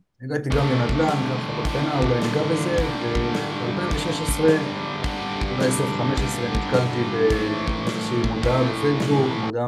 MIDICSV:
0, 0, Header, 1, 3, 480
1, 0, Start_track
1, 0, Tempo, 564972
1, 449, Time_signature, 4, 2, 24, 8
1, 8072, End_track
2, 0, Start_track
2, 0, Title_t, "Distorted electric guitar"
2, 0, Program_c, 0, 30
2, 429, Note_on_c, 0, 38, 64
2, 445, Note_on_c, 0, 45, 78
2, 456, Note_on_c, 0, 50, 71
2, 1384, Note_off_c, 0, 38, 0
2, 1394, Note_on_c, 0, 38, 67
2, 1398, Note_off_c, 0, 45, 0
2, 1404, Note_off_c, 0, 50, 0
2, 1411, Note_on_c, 0, 45, 71
2, 1428, Note_on_c, 0, 50, 79
2, 2346, Note_off_c, 0, 38, 0
2, 2350, Note_on_c, 0, 43, 75
2, 2357, Note_off_c, 0, 50, 0
2, 2361, Note_off_c, 0, 45, 0
2, 2367, Note_on_c, 0, 50, 69
2, 2381, Note_on_c, 0, 55, 78
2, 3308, Note_off_c, 0, 43, 0
2, 3312, Note_on_c, 0, 43, 63
2, 3319, Note_off_c, 0, 50, 0
2, 3328, Note_on_c, 0, 50, 65
2, 3341, Note_off_c, 0, 55, 0
2, 3344, Note_on_c, 0, 55, 72
2, 4262, Note_off_c, 0, 43, 0
2, 4272, Note_on_c, 0, 43, 76
2, 4279, Note_off_c, 0, 50, 0
2, 4290, Note_on_c, 0, 50, 76
2, 4304, Note_off_c, 0, 55, 0
2, 4307, Note_on_c, 0, 55, 83
2, 5225, Note_off_c, 0, 43, 0
2, 5235, Note_on_c, 0, 43, 69
2, 5240, Note_off_c, 0, 50, 0
2, 5251, Note_on_c, 0, 50, 69
2, 5262, Note_off_c, 0, 55, 0
2, 5266, Note_on_c, 0, 55, 77
2, 6191, Note_off_c, 0, 43, 0
2, 6194, Note_on_c, 0, 45, 80
2, 6200, Note_off_c, 0, 50, 0
2, 6207, Note_off_c, 0, 55, 0
2, 6212, Note_on_c, 0, 52, 81
2, 6225, Note_on_c, 0, 57, 82
2, 7149, Note_off_c, 0, 45, 0
2, 7159, Note_on_c, 0, 45, 65
2, 7160, Note_off_c, 0, 52, 0
2, 7166, Note_off_c, 0, 57, 0
2, 7176, Note_on_c, 0, 52, 77
2, 7193, Note_on_c, 0, 57, 78
2, 8072, Note_off_c, 0, 45, 0
2, 8072, Note_off_c, 0, 52, 0
2, 8072, Note_off_c, 0, 57, 0
2, 8072, End_track
3, 0, Start_track
3, 0, Title_t, "Drums"
3, 442, Note_on_c, 9, 36, 82
3, 443, Note_on_c, 9, 46, 41
3, 527, Note_off_c, 9, 36, 0
3, 528, Note_off_c, 9, 46, 0
3, 758, Note_on_c, 9, 36, 68
3, 843, Note_off_c, 9, 36, 0
3, 921, Note_on_c, 9, 46, 41
3, 924, Note_on_c, 9, 38, 85
3, 1006, Note_off_c, 9, 46, 0
3, 1009, Note_off_c, 9, 38, 0
3, 1402, Note_on_c, 9, 36, 83
3, 1402, Note_on_c, 9, 46, 43
3, 1487, Note_off_c, 9, 36, 0
3, 1487, Note_off_c, 9, 46, 0
3, 1718, Note_on_c, 9, 36, 68
3, 1803, Note_off_c, 9, 36, 0
3, 1883, Note_on_c, 9, 46, 41
3, 1886, Note_on_c, 9, 38, 84
3, 1968, Note_off_c, 9, 46, 0
3, 1971, Note_off_c, 9, 38, 0
3, 2362, Note_on_c, 9, 46, 42
3, 2363, Note_on_c, 9, 36, 86
3, 2447, Note_off_c, 9, 46, 0
3, 2448, Note_off_c, 9, 36, 0
3, 2678, Note_on_c, 9, 36, 68
3, 2763, Note_off_c, 9, 36, 0
3, 2842, Note_on_c, 9, 46, 40
3, 2845, Note_on_c, 9, 38, 91
3, 2927, Note_off_c, 9, 46, 0
3, 2930, Note_off_c, 9, 38, 0
3, 3322, Note_on_c, 9, 46, 40
3, 3324, Note_on_c, 9, 36, 89
3, 3407, Note_off_c, 9, 46, 0
3, 3409, Note_off_c, 9, 36, 0
3, 3640, Note_on_c, 9, 36, 64
3, 3725, Note_off_c, 9, 36, 0
3, 3808, Note_on_c, 9, 46, 38
3, 3811, Note_on_c, 9, 38, 87
3, 3893, Note_off_c, 9, 46, 0
3, 3896, Note_off_c, 9, 38, 0
3, 4283, Note_on_c, 9, 46, 39
3, 4284, Note_on_c, 9, 36, 91
3, 4368, Note_off_c, 9, 46, 0
3, 4369, Note_off_c, 9, 36, 0
3, 4600, Note_on_c, 9, 36, 68
3, 4685, Note_off_c, 9, 36, 0
3, 4761, Note_on_c, 9, 46, 42
3, 4765, Note_on_c, 9, 38, 90
3, 4846, Note_off_c, 9, 46, 0
3, 4850, Note_off_c, 9, 38, 0
3, 5246, Note_on_c, 9, 36, 85
3, 5246, Note_on_c, 9, 46, 42
3, 5331, Note_off_c, 9, 36, 0
3, 5331, Note_off_c, 9, 46, 0
3, 5563, Note_on_c, 9, 36, 70
3, 5648, Note_off_c, 9, 36, 0
3, 5726, Note_on_c, 9, 46, 42
3, 5729, Note_on_c, 9, 38, 86
3, 5811, Note_off_c, 9, 46, 0
3, 5814, Note_off_c, 9, 38, 0
3, 6206, Note_on_c, 9, 36, 90
3, 6206, Note_on_c, 9, 46, 44
3, 6291, Note_off_c, 9, 36, 0
3, 6291, Note_off_c, 9, 46, 0
3, 6521, Note_on_c, 9, 36, 71
3, 6606, Note_off_c, 9, 36, 0
3, 6684, Note_on_c, 9, 46, 43
3, 6688, Note_on_c, 9, 38, 94
3, 6769, Note_off_c, 9, 46, 0
3, 6773, Note_off_c, 9, 38, 0
3, 7001, Note_on_c, 9, 36, 72
3, 7086, Note_off_c, 9, 36, 0
3, 7165, Note_on_c, 9, 36, 90
3, 7166, Note_on_c, 9, 46, 41
3, 7250, Note_off_c, 9, 36, 0
3, 7250, Note_off_c, 9, 46, 0
3, 7647, Note_on_c, 9, 46, 40
3, 7650, Note_on_c, 9, 38, 87
3, 7732, Note_off_c, 9, 46, 0
3, 7735, Note_off_c, 9, 38, 0
3, 8072, End_track
0, 0, End_of_file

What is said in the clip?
הגעתי גם לנדל"ן, ככה בקטנה, אולי ניגע בזה, וב-2016, אולי סוף 15, נתקלתי באיזושהי מודעה בפייסבוק, מודעה